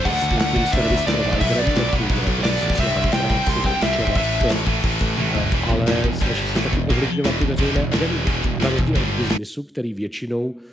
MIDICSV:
0, 0, Header, 1, 7, 480
1, 0, Start_track
1, 0, Key_signature, 1, "minor"
1, 0, Tempo, 342270
1, 80, Time_signature, 4, 2, 24, 8
1, 13162, End_track
2, 0, Start_track
2, 0, Title_t, "Lead electric guitar"
2, 0, Program_c, 0, 29
2, 71, Note_on_c, 0, 78, 98
2, 518, Note_off_c, 0, 78, 0
2, 534, Note_on_c, 0, 78, 94
2, 1015, Note_on_c, 0, 76, 95
2, 1039, Note_off_c, 0, 78, 0
2, 1470, Note_off_c, 0, 76, 0
2, 1495, Note_on_c, 0, 74, 87
2, 1958, Note_off_c, 0, 74, 0
2, 1964, Note_on_c, 0, 76, 90
2, 2222, Note_off_c, 0, 76, 0
2, 2222, Note_on_c, 0, 74, 84
2, 2706, Note_off_c, 0, 74, 0
2, 3409, Note_on_c, 0, 74, 86
2, 3865, Note_off_c, 0, 74, 0
2, 3927, Note_on_c, 0, 76, 105
2, 4365, Note_off_c, 0, 76, 0
2, 4398, Note_on_c, 0, 79, 104
2, 4888, Note_off_c, 0, 79, 0
2, 4895, Note_on_c, 0, 84, 109
2, 5129, Note_off_c, 0, 84, 0
2, 5132, Note_on_c, 0, 79, 101
2, 5365, Note_off_c, 0, 79, 0
2, 5365, Note_on_c, 0, 76, 97
2, 5825, Note_off_c, 0, 76, 0
2, 5842, Note_on_c, 0, 76, 90
2, 6283, Note_off_c, 0, 76, 0
2, 13162, End_track
3, 0, Start_track
3, 0, Title_t, "Distorted electric guitar"
3, 0, Program_c, 1, 30
3, 65, Note_on_c, 1, 50, 86
3, 93, Note_on_c, 1, 57, 100
3, 108, Note_on_c, 1, 62, 96
3, 773, Note_off_c, 1, 62, 0
3, 776, Note_off_c, 1, 50, 0
3, 779, Note_on_c, 1, 62, 86
3, 782, Note_off_c, 1, 57, 0
3, 799, Note_on_c, 1, 57, 72
3, 817, Note_on_c, 1, 50, 72
3, 1476, Note_off_c, 1, 50, 0
3, 1492, Note_off_c, 1, 62, 0
3, 1493, Note_on_c, 1, 50, 84
3, 1495, Note_off_c, 1, 57, 0
3, 1512, Note_on_c, 1, 57, 80
3, 1532, Note_on_c, 1, 62, 85
3, 1963, Note_off_c, 1, 50, 0
3, 1968, Note_on_c, 1, 47, 92
3, 1978, Note_off_c, 1, 57, 0
3, 1988, Note_off_c, 1, 62, 0
3, 1994, Note_on_c, 1, 54, 109
3, 2014, Note_on_c, 1, 59, 81
3, 2671, Note_off_c, 1, 59, 0
3, 2685, Note_off_c, 1, 47, 0
3, 2688, Note_on_c, 1, 59, 72
3, 2698, Note_off_c, 1, 54, 0
3, 2713, Note_on_c, 1, 54, 73
3, 2731, Note_on_c, 1, 47, 59
3, 3403, Note_off_c, 1, 47, 0
3, 3405, Note_off_c, 1, 59, 0
3, 3417, Note_off_c, 1, 54, 0
3, 3420, Note_on_c, 1, 47, 88
3, 3439, Note_on_c, 1, 54, 85
3, 3461, Note_on_c, 1, 59, 87
3, 3891, Note_off_c, 1, 47, 0
3, 3900, Note_off_c, 1, 54, 0
3, 3908, Note_on_c, 1, 48, 87
3, 3911, Note_off_c, 1, 59, 0
3, 3929, Note_on_c, 1, 55, 86
3, 3944, Note_on_c, 1, 60, 106
3, 4614, Note_off_c, 1, 48, 0
3, 4615, Note_off_c, 1, 60, 0
3, 4621, Note_on_c, 1, 60, 91
3, 4625, Note_off_c, 1, 55, 0
3, 4646, Note_on_c, 1, 55, 66
3, 4662, Note_on_c, 1, 48, 65
3, 5324, Note_off_c, 1, 48, 0
3, 5331, Note_off_c, 1, 60, 0
3, 5341, Note_on_c, 1, 48, 78
3, 5344, Note_off_c, 1, 55, 0
3, 5361, Note_on_c, 1, 55, 84
3, 5383, Note_on_c, 1, 60, 98
3, 5810, Note_off_c, 1, 48, 0
3, 5816, Note_on_c, 1, 45, 88
3, 5821, Note_off_c, 1, 55, 0
3, 5832, Note_off_c, 1, 60, 0
3, 5840, Note_on_c, 1, 52, 96
3, 5859, Note_on_c, 1, 57, 83
3, 6519, Note_off_c, 1, 57, 0
3, 6529, Note_off_c, 1, 45, 0
3, 6535, Note_on_c, 1, 57, 76
3, 6541, Note_off_c, 1, 52, 0
3, 6557, Note_on_c, 1, 52, 65
3, 6573, Note_on_c, 1, 45, 64
3, 7234, Note_off_c, 1, 45, 0
3, 7249, Note_off_c, 1, 57, 0
3, 7251, Note_on_c, 1, 45, 82
3, 7260, Note_off_c, 1, 52, 0
3, 7277, Note_on_c, 1, 52, 86
3, 7294, Note_on_c, 1, 57, 82
3, 7727, Note_off_c, 1, 45, 0
3, 7740, Note_off_c, 1, 52, 0
3, 7743, Note_on_c, 1, 40, 86
3, 7749, Note_off_c, 1, 57, 0
3, 7751, Note_on_c, 1, 47, 94
3, 7757, Note_on_c, 1, 52, 108
3, 7976, Note_off_c, 1, 40, 0
3, 7981, Note_off_c, 1, 47, 0
3, 7987, Note_off_c, 1, 52, 0
3, 7993, Note_on_c, 1, 40, 72
3, 7998, Note_on_c, 1, 47, 86
3, 8185, Note_off_c, 1, 40, 0
3, 8187, Note_off_c, 1, 47, 0
3, 8221, Note_on_c, 1, 41, 85
3, 8227, Note_on_c, 1, 48, 92
3, 8238, Note_on_c, 1, 53, 95
3, 8460, Note_off_c, 1, 41, 0
3, 8463, Note_off_c, 1, 48, 0
3, 8468, Note_off_c, 1, 53, 0
3, 8479, Note_on_c, 1, 40, 59
3, 8484, Note_on_c, 1, 47, 66
3, 8668, Note_off_c, 1, 40, 0
3, 8670, Note_off_c, 1, 47, 0
3, 8703, Note_on_c, 1, 43, 85
3, 8719, Note_on_c, 1, 50, 94
3, 8720, Note_on_c, 1, 55, 106
3, 9180, Note_off_c, 1, 50, 0
3, 9182, Note_off_c, 1, 43, 0
3, 9185, Note_on_c, 1, 45, 106
3, 9189, Note_off_c, 1, 55, 0
3, 9195, Note_on_c, 1, 52, 88
3, 9207, Note_on_c, 1, 57, 100
3, 9423, Note_off_c, 1, 45, 0
3, 9428, Note_off_c, 1, 52, 0
3, 9433, Note_off_c, 1, 57, 0
3, 9444, Note_on_c, 1, 40, 63
3, 9444, Note_on_c, 1, 47, 59
3, 9631, Note_off_c, 1, 47, 0
3, 9632, Note_off_c, 1, 40, 0
3, 9674, Note_on_c, 1, 46, 89
3, 9681, Note_on_c, 1, 53, 106
3, 9683, Note_on_c, 1, 58, 107
3, 9907, Note_off_c, 1, 46, 0
3, 9911, Note_off_c, 1, 53, 0
3, 9912, Note_off_c, 1, 58, 0
3, 10157, Note_on_c, 1, 40, 101
3, 10163, Note_on_c, 1, 47, 109
3, 10170, Note_on_c, 1, 52, 90
3, 10377, Note_off_c, 1, 40, 0
3, 10385, Note_off_c, 1, 47, 0
3, 10394, Note_on_c, 1, 40, 68
3, 10396, Note_off_c, 1, 52, 0
3, 10402, Note_on_c, 1, 47, 71
3, 10587, Note_off_c, 1, 40, 0
3, 10591, Note_off_c, 1, 47, 0
3, 10630, Note_on_c, 1, 41, 77
3, 10636, Note_on_c, 1, 48, 98
3, 10645, Note_on_c, 1, 53, 100
3, 10862, Note_off_c, 1, 41, 0
3, 10866, Note_off_c, 1, 48, 0
3, 10868, Note_on_c, 1, 40, 68
3, 10872, Note_on_c, 1, 47, 80
3, 10874, Note_off_c, 1, 53, 0
3, 11065, Note_off_c, 1, 40, 0
3, 11066, Note_off_c, 1, 47, 0
3, 11101, Note_on_c, 1, 40, 89
3, 11114, Note_on_c, 1, 47, 94
3, 11118, Note_on_c, 1, 52, 107
3, 11569, Note_off_c, 1, 40, 0
3, 11578, Note_off_c, 1, 47, 0
3, 11579, Note_off_c, 1, 52, 0
3, 11586, Note_on_c, 1, 40, 94
3, 11595, Note_on_c, 1, 47, 96
3, 11596, Note_on_c, 1, 52, 96
3, 11815, Note_off_c, 1, 40, 0
3, 11817, Note_off_c, 1, 47, 0
3, 11830, Note_off_c, 1, 52, 0
3, 11832, Note_on_c, 1, 40, 81
3, 11833, Note_on_c, 1, 47, 80
3, 12027, Note_off_c, 1, 40, 0
3, 12028, Note_off_c, 1, 47, 0
3, 12060, Note_on_c, 1, 41, 99
3, 12072, Note_on_c, 1, 48, 99
3, 12080, Note_on_c, 1, 53, 95
3, 12302, Note_off_c, 1, 41, 0
3, 12304, Note_off_c, 1, 48, 0
3, 12307, Note_on_c, 1, 40, 67
3, 12309, Note_on_c, 1, 47, 63
3, 12312, Note_off_c, 1, 53, 0
3, 12505, Note_off_c, 1, 40, 0
3, 12506, Note_off_c, 1, 47, 0
3, 12553, Note_on_c, 1, 43, 95
3, 12565, Note_on_c, 1, 50, 101
3, 12569, Note_on_c, 1, 55, 96
3, 13030, Note_off_c, 1, 43, 0
3, 13034, Note_off_c, 1, 50, 0
3, 13038, Note_off_c, 1, 55, 0
3, 13040, Note_on_c, 1, 45, 108
3, 13045, Note_on_c, 1, 52, 98
3, 13055, Note_on_c, 1, 57, 105
3, 13162, Note_off_c, 1, 45, 0
3, 13162, Note_off_c, 1, 52, 0
3, 13162, Note_off_c, 1, 57, 0
3, 13162, End_track
4, 0, Start_track
4, 0, Title_t, "Picked electric bass"
4, 0, Program_c, 2, 34
4, 70, Note_on_c, 2, 38, 89
4, 254, Note_off_c, 2, 38, 0
4, 310, Note_on_c, 2, 38, 93
4, 494, Note_off_c, 2, 38, 0
4, 554, Note_on_c, 2, 38, 93
4, 917, Note_off_c, 2, 38, 0
4, 1028, Note_on_c, 2, 38, 96
4, 1393, Note_off_c, 2, 38, 0
4, 1499, Note_on_c, 2, 38, 97
4, 1686, Note_off_c, 2, 38, 0
4, 1748, Note_on_c, 2, 34, 91
4, 1931, Note_off_c, 2, 34, 0
4, 1973, Note_on_c, 2, 35, 93
4, 2343, Note_off_c, 2, 35, 0
4, 2449, Note_on_c, 2, 35, 92
4, 2639, Note_off_c, 2, 35, 0
4, 2700, Note_on_c, 2, 35, 93
4, 2886, Note_off_c, 2, 35, 0
4, 2939, Note_on_c, 2, 35, 83
4, 3125, Note_off_c, 2, 35, 0
4, 3183, Note_on_c, 2, 35, 94
4, 3367, Note_off_c, 2, 35, 0
4, 3415, Note_on_c, 2, 35, 105
4, 3602, Note_off_c, 2, 35, 0
4, 3660, Note_on_c, 2, 33, 95
4, 3845, Note_off_c, 2, 33, 0
4, 3903, Note_on_c, 2, 36, 96
4, 4087, Note_off_c, 2, 36, 0
4, 4144, Note_on_c, 2, 36, 96
4, 4327, Note_off_c, 2, 36, 0
4, 4391, Note_on_c, 2, 36, 91
4, 4753, Note_off_c, 2, 36, 0
4, 4858, Note_on_c, 2, 36, 94
4, 5225, Note_off_c, 2, 36, 0
4, 5351, Note_on_c, 2, 36, 93
4, 5532, Note_off_c, 2, 36, 0
4, 5601, Note_on_c, 2, 32, 93
4, 5828, Note_off_c, 2, 32, 0
4, 5828, Note_on_c, 2, 33, 93
4, 6191, Note_off_c, 2, 33, 0
4, 6318, Note_on_c, 2, 33, 99
4, 6496, Note_off_c, 2, 33, 0
4, 6542, Note_on_c, 2, 33, 103
4, 6726, Note_off_c, 2, 33, 0
4, 6782, Note_on_c, 2, 33, 89
4, 6966, Note_off_c, 2, 33, 0
4, 7022, Note_on_c, 2, 33, 84
4, 7207, Note_off_c, 2, 33, 0
4, 7272, Note_on_c, 2, 33, 94
4, 7453, Note_off_c, 2, 33, 0
4, 7515, Note_on_c, 2, 31, 82
4, 7695, Note_off_c, 2, 31, 0
4, 7747, Note_on_c, 2, 28, 82
4, 7972, Note_off_c, 2, 28, 0
4, 7985, Note_on_c, 2, 28, 85
4, 8212, Note_off_c, 2, 28, 0
4, 8241, Note_on_c, 2, 29, 94
4, 8460, Note_off_c, 2, 29, 0
4, 8469, Note_on_c, 2, 28, 86
4, 8694, Note_off_c, 2, 28, 0
4, 8706, Note_on_c, 2, 31, 94
4, 9156, Note_off_c, 2, 31, 0
4, 9191, Note_on_c, 2, 33, 90
4, 9416, Note_off_c, 2, 33, 0
4, 9432, Note_on_c, 2, 28, 87
4, 9656, Note_off_c, 2, 28, 0
4, 9678, Note_on_c, 2, 34, 85
4, 9900, Note_off_c, 2, 34, 0
4, 10163, Note_on_c, 2, 28, 105
4, 10383, Note_off_c, 2, 28, 0
4, 10400, Note_on_c, 2, 28, 89
4, 10622, Note_off_c, 2, 28, 0
4, 10637, Note_on_c, 2, 29, 82
4, 10860, Note_off_c, 2, 29, 0
4, 10879, Note_on_c, 2, 28, 78
4, 11102, Note_off_c, 2, 28, 0
4, 11125, Note_on_c, 2, 28, 104
4, 11569, Note_off_c, 2, 28, 0
4, 11595, Note_on_c, 2, 28, 92
4, 11820, Note_off_c, 2, 28, 0
4, 11840, Note_on_c, 2, 28, 80
4, 12063, Note_off_c, 2, 28, 0
4, 12074, Note_on_c, 2, 29, 95
4, 12300, Note_off_c, 2, 29, 0
4, 12320, Note_on_c, 2, 28, 90
4, 12543, Note_off_c, 2, 28, 0
4, 12563, Note_on_c, 2, 31, 85
4, 13008, Note_off_c, 2, 31, 0
4, 13048, Note_on_c, 2, 33, 99
4, 13162, Note_off_c, 2, 33, 0
4, 13162, End_track
5, 0, Start_track
5, 0, Title_t, "Muted distorted electric guitar strokes"
5, 9913, Note_on_c, 9, 29, 62
5, 10053, Note_off_c, 9, 29, 0
5, 13162, End_track
6, 0, Start_track
6, 0, Title_t, "Muted picked electric bass strokes"
6, 9917, Note_on_c, 9, 29, 45
6, 10057, Note_off_c, 9, 29, 0
6, 13162, End_track
7, 0, Start_track
7, 0, Title_t, "Drums"
7, 74, Note_on_c, 9, 36, 115
7, 79, Note_on_c, 9, 49, 99
7, 214, Note_off_c, 9, 36, 0
7, 219, Note_off_c, 9, 49, 0
7, 317, Note_on_c, 9, 49, 59
7, 431, Note_on_c, 9, 36, 87
7, 457, Note_off_c, 9, 49, 0
7, 553, Note_on_c, 9, 49, 87
7, 569, Note_on_c, 9, 38, 115
7, 571, Note_off_c, 9, 36, 0
7, 693, Note_off_c, 9, 49, 0
7, 709, Note_off_c, 9, 38, 0
7, 781, Note_on_c, 9, 49, 65
7, 786, Note_on_c, 9, 36, 77
7, 921, Note_off_c, 9, 49, 0
7, 926, Note_off_c, 9, 36, 0
7, 1021, Note_on_c, 9, 49, 93
7, 1025, Note_on_c, 9, 36, 127
7, 1162, Note_off_c, 9, 49, 0
7, 1165, Note_off_c, 9, 36, 0
7, 1261, Note_on_c, 9, 49, 66
7, 1264, Note_on_c, 9, 36, 82
7, 1402, Note_off_c, 9, 49, 0
7, 1404, Note_off_c, 9, 36, 0
7, 1502, Note_on_c, 9, 49, 73
7, 1517, Note_on_c, 9, 38, 99
7, 1642, Note_off_c, 9, 49, 0
7, 1658, Note_off_c, 9, 38, 0
7, 1742, Note_on_c, 9, 49, 57
7, 1862, Note_on_c, 9, 36, 88
7, 1882, Note_off_c, 9, 49, 0
7, 1980, Note_off_c, 9, 36, 0
7, 1980, Note_on_c, 9, 36, 117
7, 1983, Note_on_c, 9, 49, 101
7, 2120, Note_off_c, 9, 36, 0
7, 2123, Note_off_c, 9, 49, 0
7, 2230, Note_on_c, 9, 49, 63
7, 2341, Note_on_c, 9, 36, 95
7, 2370, Note_off_c, 9, 49, 0
7, 2462, Note_on_c, 9, 49, 81
7, 2478, Note_on_c, 9, 38, 115
7, 2482, Note_off_c, 9, 36, 0
7, 2602, Note_off_c, 9, 49, 0
7, 2618, Note_off_c, 9, 38, 0
7, 2702, Note_on_c, 9, 36, 85
7, 2705, Note_on_c, 9, 49, 64
7, 2843, Note_off_c, 9, 36, 0
7, 2845, Note_off_c, 9, 49, 0
7, 2938, Note_on_c, 9, 49, 78
7, 2941, Note_on_c, 9, 36, 113
7, 3078, Note_off_c, 9, 49, 0
7, 3081, Note_off_c, 9, 36, 0
7, 3180, Note_on_c, 9, 36, 89
7, 3182, Note_on_c, 9, 49, 66
7, 3321, Note_off_c, 9, 36, 0
7, 3322, Note_off_c, 9, 49, 0
7, 3419, Note_on_c, 9, 49, 88
7, 3434, Note_on_c, 9, 38, 105
7, 3559, Note_off_c, 9, 49, 0
7, 3575, Note_off_c, 9, 38, 0
7, 3658, Note_on_c, 9, 49, 58
7, 3782, Note_on_c, 9, 36, 94
7, 3798, Note_off_c, 9, 49, 0
7, 3891, Note_on_c, 9, 49, 99
7, 3902, Note_off_c, 9, 36, 0
7, 3902, Note_on_c, 9, 36, 115
7, 4031, Note_off_c, 9, 49, 0
7, 4043, Note_off_c, 9, 36, 0
7, 4142, Note_on_c, 9, 49, 64
7, 4263, Note_on_c, 9, 36, 98
7, 4282, Note_off_c, 9, 49, 0
7, 4372, Note_on_c, 9, 49, 81
7, 4388, Note_on_c, 9, 38, 103
7, 4403, Note_off_c, 9, 36, 0
7, 4512, Note_off_c, 9, 49, 0
7, 4528, Note_off_c, 9, 38, 0
7, 4620, Note_on_c, 9, 49, 71
7, 4625, Note_on_c, 9, 36, 94
7, 4760, Note_off_c, 9, 49, 0
7, 4765, Note_off_c, 9, 36, 0
7, 4854, Note_on_c, 9, 49, 91
7, 4865, Note_on_c, 9, 36, 106
7, 4994, Note_off_c, 9, 49, 0
7, 5005, Note_off_c, 9, 36, 0
7, 5099, Note_on_c, 9, 49, 66
7, 5105, Note_on_c, 9, 36, 88
7, 5239, Note_off_c, 9, 49, 0
7, 5245, Note_off_c, 9, 36, 0
7, 5347, Note_on_c, 9, 49, 85
7, 5362, Note_on_c, 9, 38, 105
7, 5487, Note_off_c, 9, 49, 0
7, 5503, Note_off_c, 9, 38, 0
7, 5582, Note_on_c, 9, 49, 57
7, 5706, Note_on_c, 9, 36, 88
7, 5723, Note_off_c, 9, 49, 0
7, 5822, Note_on_c, 9, 49, 93
7, 5827, Note_off_c, 9, 36, 0
7, 5827, Note_on_c, 9, 36, 116
7, 5962, Note_off_c, 9, 49, 0
7, 5968, Note_off_c, 9, 36, 0
7, 6064, Note_on_c, 9, 49, 61
7, 6184, Note_on_c, 9, 36, 97
7, 6204, Note_off_c, 9, 49, 0
7, 6302, Note_on_c, 9, 49, 87
7, 6317, Note_on_c, 9, 38, 104
7, 6324, Note_off_c, 9, 36, 0
7, 6442, Note_off_c, 9, 49, 0
7, 6457, Note_off_c, 9, 38, 0
7, 6542, Note_on_c, 9, 49, 60
7, 6544, Note_on_c, 9, 36, 86
7, 6682, Note_off_c, 9, 49, 0
7, 6684, Note_off_c, 9, 36, 0
7, 6780, Note_on_c, 9, 49, 84
7, 6784, Note_on_c, 9, 36, 125
7, 6921, Note_off_c, 9, 49, 0
7, 6924, Note_off_c, 9, 36, 0
7, 7023, Note_on_c, 9, 49, 61
7, 7024, Note_on_c, 9, 36, 87
7, 7163, Note_off_c, 9, 49, 0
7, 7164, Note_off_c, 9, 36, 0
7, 7258, Note_on_c, 9, 48, 59
7, 7398, Note_off_c, 9, 48, 0
7, 7501, Note_on_c, 9, 43, 96
7, 7641, Note_off_c, 9, 43, 0
7, 7739, Note_on_c, 9, 52, 75
7, 7742, Note_on_c, 9, 36, 121
7, 7879, Note_off_c, 9, 52, 0
7, 7882, Note_off_c, 9, 36, 0
7, 7984, Note_on_c, 9, 36, 90
7, 8124, Note_off_c, 9, 36, 0
7, 8227, Note_on_c, 9, 52, 62
7, 8242, Note_on_c, 9, 38, 119
7, 8367, Note_off_c, 9, 52, 0
7, 8382, Note_off_c, 9, 38, 0
7, 8469, Note_on_c, 9, 36, 90
7, 8609, Note_off_c, 9, 36, 0
7, 8714, Note_on_c, 9, 36, 105
7, 8717, Note_on_c, 9, 52, 69
7, 8854, Note_off_c, 9, 36, 0
7, 8857, Note_off_c, 9, 52, 0
7, 9187, Note_on_c, 9, 52, 60
7, 9202, Note_on_c, 9, 38, 97
7, 9327, Note_off_c, 9, 52, 0
7, 9342, Note_off_c, 9, 38, 0
7, 9436, Note_on_c, 9, 36, 91
7, 9576, Note_off_c, 9, 36, 0
7, 9681, Note_on_c, 9, 36, 113
7, 9683, Note_on_c, 9, 52, 67
7, 9821, Note_off_c, 9, 36, 0
7, 9823, Note_off_c, 9, 52, 0
7, 10157, Note_on_c, 9, 52, 62
7, 10173, Note_on_c, 9, 38, 102
7, 10297, Note_off_c, 9, 52, 0
7, 10313, Note_off_c, 9, 38, 0
7, 10399, Note_on_c, 9, 36, 92
7, 10539, Note_off_c, 9, 36, 0
7, 10638, Note_on_c, 9, 52, 65
7, 10639, Note_on_c, 9, 36, 122
7, 10778, Note_off_c, 9, 52, 0
7, 10779, Note_off_c, 9, 36, 0
7, 10880, Note_on_c, 9, 36, 86
7, 11020, Note_off_c, 9, 36, 0
7, 11116, Note_on_c, 9, 52, 61
7, 11131, Note_on_c, 9, 38, 116
7, 11256, Note_off_c, 9, 52, 0
7, 11271, Note_off_c, 9, 38, 0
7, 11594, Note_on_c, 9, 52, 71
7, 11598, Note_on_c, 9, 36, 111
7, 11734, Note_off_c, 9, 52, 0
7, 11738, Note_off_c, 9, 36, 0
7, 11839, Note_on_c, 9, 36, 87
7, 11980, Note_off_c, 9, 36, 0
7, 12078, Note_on_c, 9, 52, 59
7, 12094, Note_on_c, 9, 38, 102
7, 12219, Note_off_c, 9, 52, 0
7, 12234, Note_off_c, 9, 38, 0
7, 12321, Note_on_c, 9, 36, 84
7, 12461, Note_off_c, 9, 36, 0
7, 12558, Note_on_c, 9, 52, 60
7, 12560, Note_on_c, 9, 36, 109
7, 12698, Note_off_c, 9, 52, 0
7, 12700, Note_off_c, 9, 36, 0
7, 13034, Note_on_c, 9, 52, 68
7, 13050, Note_on_c, 9, 38, 106
7, 13162, Note_off_c, 9, 38, 0
7, 13162, Note_off_c, 9, 52, 0
7, 13162, End_track
0, 0, End_of_file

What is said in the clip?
vlastně tím service providerem, nechtějí dělat jenom sociální práci, doučovat, ale snaží se taky ovlivňovat ty veřejné agendy. A na rozdíl od biznisu, který většinou